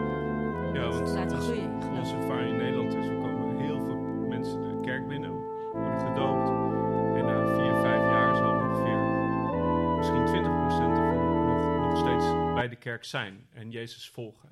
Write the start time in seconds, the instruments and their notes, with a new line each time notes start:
Already playing: tuba D2, trombone A3, euphonium B3, flugelhorn F4, trumpet section C5
0.52 tuba E2, trombone G#3, euphonium B3, flugelhorn E4, trumpet section B4
0.62 trumpet section C5
0.70 trumpet section B4
0.78 trumpet section C5
0.87 trumpet section B4
0.96 trumpet section C5
1.05 trumpet section B4
1.15 trumpet section C5
1.25 trumpet section B4
1.56 tuba A1, trombone A3, euphonium C4, flugelhorn E4, trumpet section A4
2.67 flugelhorn C4
3.21 flugelhorn D4
3.73 flugelhorn E4
4.24 flugelhorn A4
5.73 tuba A1, trombone C4, flugelhorn E4, euphonium E4, trumpet section A5
6.20 flugelhorn G4
6.70 trombone C4, euphonium E4, flugelhorn A4, trumpet section A5
7.22 flugelhorn D5
8.61 trombone C4, euphonium E4, flugelhorn C5, trumpet section A5
9.52 tuba E2, trombone D4, euphonium E4, flugelhorn B4, trumpet section B5
9.97 flugelhorn A4
10.42 trombone D4, euphonium E4, flugelhorn G#4, trumpet section B5
10.89 flugelhorn A4
11.11 flugelhorn B4
11.33 flugelhorn A4
11.79 flugelhorn G#4